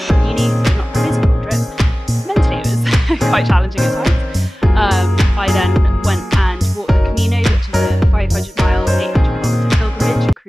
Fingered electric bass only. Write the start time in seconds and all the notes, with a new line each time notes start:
0.10 A#1
0.38 A#2
0.66 A#1
0.95 A#2
1.10 A#2
1.23 A#1
1.51 A#2
1.67 muted fingered electric bass stroke
1.80 A#1
2.08 A#2
2.36 A#1
2.65 A#2
2.93 A#1
3.21 A#2
3.37 A#2
3.50 A#1
3.65 muted fingered electric bass stroke
3.78 A#2
3.94 muted fingered electric bass stroke
4.06 A#1
4.35 F#2
4.63 F#1
4.91 F#2
5.19 F#1
5.48 F#2
5.63 F#2
5.76 F#1
6.04 F#2
6.20 muted fingered electric bass stroke
6.32 F#1
6.61 F#2
6.89 F#1
7.17 F#2
7.46 F#1
7.74 F#2
7.90 F#2
8.02 F#1
8.31 F#2
8.46 muted fingered electric bass stroke
8.59 F#1
8.87 F#2
9.15 A#1
9.44 A#2
9.72 A#1
10.00 A#2
10.16 A#2
10.29 A#1